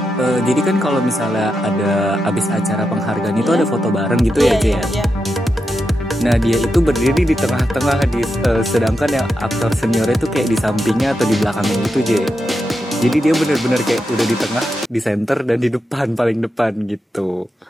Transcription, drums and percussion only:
4.19 kick loud
4.19 closed hi-hat medium
4.30 cross-stick soft
4.40 open hi-hat loud
4.51 cross-stick medium
4.51 closed hi-hat medium
4.62 kick loud
4.62 closed hi-hat medium
4.72 closed hi-hat soft
4.83 cross-stick soft
4.83 open hi-hat loud
4.93 closed hi-hat medium
5.04 kick loud
5.04 cross-stick medium
5.04 closed hi-hat medium
5.25 open hi-hat loud
5.36 cross-stick soft
5.36 closed hi-hat medium
5.47 kick loud
5.47 closed hi-hat medium
5.57 cross-stick medium
5.57 closed hi-hat soft
5.68 open hi-hat loud
5.79 closed hi-hat medium
5.89 kick loud
5.89 cross-stick soft
5.89 closed hi-hat medium
6.11 cross-stick medium
6.11 open hi-hat loud
6.21 closed hi-hat medium
6.32 kick loud
6.32 closed hi-hat medium
6.42 cross-stick soft
6.42 closed hi-hat soft
6.53 open hi-hat loud
6.64 cross-stick medium
6.64 closed hi-hat medium
6.74 kick loud
6.74 closed hi-hat medium
6.96 cross-stick soft
6.96 open hi-hat loud
7.06 closed hi-hat medium
7.17 kick loud
7.17 cross-stick medium
7.17 closed hi-hat medium
7.28 closed hi-hat soft
7.38 open hi-hat loud
7.49 cross-stick soft
7.49 closed hi-hat medium
7.59 kick loud
7.59 closed hi-hat medium
7.70 cross-stick medium
7.81 open hi-hat loud
7.91 closed hi-hat medium
8.02 kick loud
8.02 cross-stick soft
8.02 closed hi-hat medium
8.13 closed hi-hat soft
8.23 cross-stick medium
8.23 open hi-hat loud
8.34 closed hi-hat medium
8.45 kick loud
8.45 closed hi-hat medium
8.55 cross-stick soft
8.66 open hi-hat loud
8.76 cross-stick medium
8.76 closed hi-hat medium
8.87 kick loud
8.87 closed hi-hat medium
8.98 closed hi-hat soft
9.08 cross-stick soft
9.08 open hi-hat loud
9.19 closed hi-hat medium
9.30 kick loud
9.30 cross-stick medium
9.30 closed hi-hat medium
9.40 closed hi-hat soft
9.51 open hi-hat loud
9.62 cross-stick soft
9.62 closed hi-hat medium
9.72 kick loud
9.72 closed hi-hat medium
9.83 cross-stick medium
9.83 closed hi-hat soft
9.93 open hi-hat loud
10.04 closed hi-hat medium
10.15 kick loud
10.15 cross-stick soft
10.15 closed hi-hat medium
10.25 closed hi-hat soft
10.36 cross-stick medium
10.36 open hi-hat loud
10.47 closed hi-hat soft
10.57 kick loud
10.57 closed hi-hat medium
10.68 cross-stick soft
10.68 closed hi-hat soft
10.79 open hi-hat loud
10.89 cross-stick medium
10.89 closed hi-hat medium
11.00 kick loud
11.00 snare soft
11.00 closed hi-hat medium
11.21 open hi-hat loud
11.32 snare soft
11.32 closed hi-hat medium
11.42 kick loud
11.42 closed hi-hat medium
11.53 closed hi-hat soft
11.64 snare medium
11.64 open hi-hat loud
11.74 closed hi-hat medium
11.85 kick loud
11.85 snare medium
11.85 closed hi-hat medium
12.06 open hi-hat loud
12.17 closed hi-hat medium
12.28 kick loud
12.28 closed hi-hat medium
12.38 closed hi-hat soft
12.49 snare medium
12.49 open hi-hat loud
12.59 closed hi-hat medium
12.70 kick loud
12.70 snare medium
12.70 closed hi-hat medium
12.91 open hi-hat loud
13.02 closed hi-hat medium
13.13 kick loud
13.13 closed hi-hat medium
13.23 closed hi-hat soft
13.34 snare medium
13.34 open hi-hat loud
13.45 closed hi-hat medium
13.55 kick loud
13.55 snare medium
13.55 closed hi-hat medium
13.76 open hi-hat loud
13.87 snare medium
13.87 closed hi-hat medium
13.98 kick loud
13.98 closed hi-hat medium
14.08 closed hi-hat soft
14.19 snare medium
14.19 open hi-hat loud
14.30 closed hi-hat medium
14.40 kick loud
14.40 snare medium
14.40 closed hi-hat medium
14.62 snare medium
14.62 open hi-hat loud
14.72 closed hi-hat medium

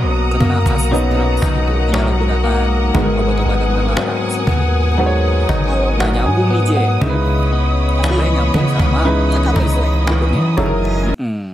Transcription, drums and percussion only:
0.40 cajon bass medium
0.66 cajon bass medium
0.90 cajon slap soft
1.42 cajon bass medium
1.94 cajon slap loud
2.43 cajon slap soft
2.95 cajon bass loud
3.97 cajon slap loud
4.47 cajon bass medium
4.97 cajon slap soft
5.49 cajon bass loud
6.00 cajon slap loud
6.17 cajon slap soft
6.34 cajon slap soft
6.49 cajon slap soft
7.01 cajon bass loud
8.04 cajon slap loud
8.54 cajon bass medium
8.79 cajon bass medium
9.04 cajon slap soft
9.56 cajon bass loud
10.07 cajon slap loud
10.58 cajon bass loud
11.08 cajon slap soft

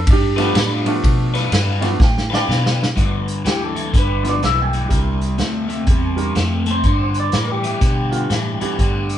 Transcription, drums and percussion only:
0.07 kick loud
0.07 ride loud
0.38 snare soft
0.38 ride medium
0.55 snare loud
0.55 ride medium
0.86 ride medium
1.04 kick loud
1.04 ride medium
1.35 snare soft
1.35 ride medium
1.52 snare loud
1.52 ride medium
1.82 snare soft
1.82 ride medium
2.00 kick loud
2.00 snare medium
2.18 snare medium
2.33 snare loud
2.51 snare medium
2.66 snare loud
2.83 snare loud
2.97 kick medium
2.97 closed hi-hat medium
3.28 closed hi-hat medium
3.46 snare loud
3.46 closed hi-hat medium
3.76 closed hi-hat medium
3.94 kick loud
3.94 snare soft
3.94 closed hi-hat medium
4.25 snare soft
4.25 closed hi-hat medium
4.43 snare medium
4.43 closed hi-hat medium
4.73 closed hi-hat medium
4.90 kick loud
4.90 closed hi-hat medium
5.21 closed hi-hat medium
5.38 snare loud
5.38 closed hi-hat medium
5.70 closed hi-hat medium
5.87 kick loud
5.87 closed hi-hat medium
6.18 closed hi-hat medium
6.35 snare loud
6.35 closed hi-hat medium
6.66 closed hi-hat medium
6.84 kick loud
6.84 closed hi-hat medium
7.14 closed hi-hat medium
7.32 snare medium
7.32 closed hi-hat medium
7.64 closed hi-hat medium
7.81 kick loud
7.81 snare soft
7.81 closed hi-hat medium
8.12 closed hi-hat medium
8.30 snare medium
8.30 closed hi-hat medium
8.61 closed hi-hat medium
8.79 kick medium
8.79 closed hi-hat medium
9.09 closed hi-hat medium

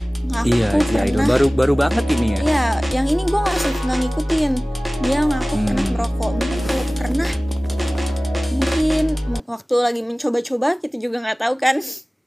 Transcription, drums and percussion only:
0.15 closed hi-hat medium
0.33 closed hi-hat medium
0.52 snare loud
0.52 closed hi-hat medium
0.62 snare soft
0.70 closed hi-hat medium
0.80 snare loud
0.80 closed hi-hat medium
0.89 snare soft
0.99 closed hi-hat medium
1.07 closed hi-hat medium
1.17 closed hi-hat soft
1.25 closed hi-hat medium
1.36 snare medium
1.44 closed hi-hat medium
1.62 closed hi-hat medium
1.81 closed hi-hat medium
1.91 snare medium
1.99 closed hi-hat medium
2.09 snare soft
2.17 closed hi-hat medium
2.28 closed hi-hat soft
2.36 closed hi-hat medium
2.46 snare soft
2.54 open hi-hat medium
2.73 closed hi-hat medium
2.83 snare soft
2.91 closed hi-hat medium
3.09 closed hi-hat medium
3.28 closed hi-hat medium
3.46 snare medium
3.46 closed hi-hat medium
3.51 snare medium
3.51 closed hi-hat medium
3.56 snare medium
3.56 closed hi-hat medium
3.60 snare medium
3.60 closed hi-hat medium
3.64 snare loud
3.64 closed hi-hat medium
3.75 snare soft
3.83 closed hi-hat medium
3.93 snare soft
4.01 closed hi-hat medium
4.11 closed hi-hat soft
4.20 closed hi-hat medium
4.30 snare medium
4.38 closed hi-hat medium
4.57 closed hi-hat medium
4.75 closed hi-hat medium
4.85 snare soft
4.94 closed hi-hat medium
5.04 snare soft
5.12 closed hi-hat medium
5.22 closed hi-hat soft
5.31 closed hi-hat medium
5.41 snare soft
5.49 open hi-hat medium
5.67 closed hi-hat medium
5.77 snare soft
5.86 closed hi-hat medium
6.04 closed hi-hat medium
6.23 closed hi-hat medium
6.41 snare loud
6.41 closed hi-hat medium
6.51 snare soft
6.59 closed hi-hat medium
6.69 snare loud
6.69 closed hi-hat medium
6.78 snare soft
6.88 closed hi-hat medium
6.96 closed hi-hat medium
7.06 closed hi-hat soft
7.15 closed hi-hat medium
7.25 snare medium
7.33 closed hi-hat medium
7.51 closed hi-hat medium
7.70 closed hi-hat medium
7.80 snare medium
7.88 closed hi-hat medium
7.98 snare soft
8.06 closed hi-hat medium
8.16 closed hi-hat soft
8.25 closed hi-hat medium
8.35 snare soft
8.43 open hi-hat medium
8.62 snare medium
8.62 closed hi-hat medium
8.67 snare medium
8.67 closed hi-hat medium
8.72 snare loud
8.72 closed hi-hat medium
8.80 closed hi-hat medium
8.90 snare soft
8.99 closed hi-hat medium
9.09 closed hi-hat soft
9.17 closed hi-hat medium
9.35 closed hi-hat medium

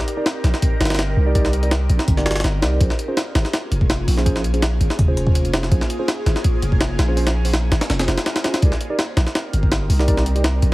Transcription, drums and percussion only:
0.08 closed hi-hat medium
0.26 snare loud
0.26 closed hi-hat medium
0.44 snare soft
0.44 closed hi-hat medium
0.54 snare soft
0.62 kick loud
0.62 closed hi-hat medium
0.81 snare medium
0.81 closed hi-hat medium
0.85 snare medium
0.85 closed hi-hat medium
0.90 snare medium
0.90 closed hi-hat medium
0.95 snare medium
0.95 closed hi-hat medium
0.99 snare loud
0.99 closed hi-hat medium
1.35 kick loud
1.35 closed hi-hat medium
1.45 snare soft
1.53 closed hi-hat medium
1.63 closed hi-hat soft
1.71 snare loud
1.71 closed hi-hat medium
1.90 closed hi-hat medium
1.99 snare medium
2.08 kick loud
2.08 closed hi-hat medium
2.17 snare soft
2.26 snare medium
2.26 closed hi-hat medium
2.31 snare medium
2.31 closed hi-hat medium
2.36 snare medium
2.36 closed hi-hat medium
2.40 snare medium
2.40 closed hi-hat medium
2.44 snare loud
2.44 closed hi-hat medium
2.62 snare loud
2.62 closed hi-hat medium
2.81 kick loud
2.81 closed hi-hat medium
2.90 snare soft
2.99 closed hi-hat medium
3.17 snare loud
3.17 closed hi-hat medium
3.35 snare loud
3.35 closed hi-hat medium
3.45 snare soft
3.53 snare loud
3.53 closed hi-hat medium
3.72 closed hi-hat medium
3.81 kick loud
3.90 snare loud
3.90 closed hi-hat medium
4.08 open hi-hat medium
4.18 snare soft
4.26 kick loud
4.26 closed hi-hat medium
4.36 snare soft
4.44 closed hi-hat medium
4.54 closed hi-hat soft
4.62 snare loud
4.62 closed hi-hat medium
4.81 closed hi-hat medium
4.90 snare soft
4.99 kick loud
4.99 closed hi-hat medium
5.17 closed hi-hat medium
5.27 kick loud
5.35 closed hi-hat medium
5.45 closed hi-hat soft
5.54 snare loud
5.54 closed hi-hat medium
5.63 snare soft
5.72 kick loud
5.72 closed hi-hat medium
5.81 snare soft
5.90 closed hi-hat medium
6.08 snare loud
6.08 closed hi-hat medium
6.26 snare soft
6.26 closed hi-hat medium
6.36 snare soft
6.44 kick loud
6.44 closed hi-hat medium
6.62 closed hi-hat medium
6.72 kick medium
6.81 snare loud
6.81 closed hi-hat medium
6.99 snare loud
6.99 closed hi-hat medium
7.17 open hi-hat medium
7.27 snare loud
7.27 closed hi-hat medium
7.45 open hi-hat medium
7.53 snare loud
7.53 closed hi-hat medium
7.72 snare loud
7.72 closed hi-hat medium
7.81 snare loud
7.81 closed hi-hat medium
7.90 snare loud
7.90 closed hi-hat medium
7.99 snare loud
7.99 closed hi-hat medium
8.08 snare loud
8.08 closed hi-hat medium
8.18 snare loud
8.18 closed hi-hat medium
8.26 snare loud
8.26 closed hi-hat medium
8.36 snare loud
8.36 closed hi-hat medium
8.44 snare loud
8.44 closed hi-hat medium
8.54 snare loud
8.54 closed hi-hat medium
8.62 kick loud
8.62 closed hi-hat medium
8.72 snare soft
8.81 closed hi-hat medium
8.99 snare loud
8.99 closed hi-hat medium
9.17 snare loud
9.17 closed hi-hat medium
9.27 snare soft
9.35 snare loud
9.35 closed hi-hat medium
9.53 closed hi-hat medium
9.63 kick loud
9.72 snare loud
9.72 closed hi-hat medium
9.90 open hi-hat medium
9.99 snare soft
10.08 kick loud
10.08 closed hi-hat medium
10.17 snare soft
10.26 closed hi-hat medium
10.36 closed hi-hat soft
10.44 snare loud
10.44 closed hi-hat medium
10.62 closed hi-hat medium

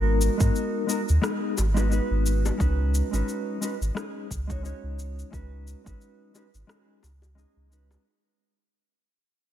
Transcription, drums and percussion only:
0.21 shaker medium
0.40 kick loud
0.40 shaker soft
0.56 shaker soft
0.89 shaker medium
1.09 shaker soft
1.23 cross-stick medium
1.23 shaker soft
1.58 high bongo medium
1.58 shaker medium
1.77 high bongo medium
1.77 shaker soft
1.92 shaker soft
2.26 shaker medium
2.45 high bongo medium
2.45 shaker soft
2.60 kick loud
2.60 shaker soft
2.95 shaker medium
3.14 shaker soft
3.28 shaker soft
3.62 shaker medium
3.82 shaker soft
3.97 cross-stick medium
3.97 shaker soft
4.31 kick medium
4.31 shaker medium
4.50 kick loud
4.50 shaker soft
4.65 shaker soft
4.99 shaker medium
5.19 shaker soft
5.33 kick loud
5.33 shaker soft
5.67 shaker medium
5.86 kick medium
5.86 shaker soft
6.01 shaker soft
6.35 high bongo medium
6.35 shaker medium
6.55 shaker soft
6.69 cross-stick medium
6.69 shaker soft
7.03 high bongo medium
7.03 shaker medium
7.22 high bongo medium
7.22 shaker soft
7.38 shaker soft
7.72 shaker medium
7.91 high bongo medium
7.91 shaker soft

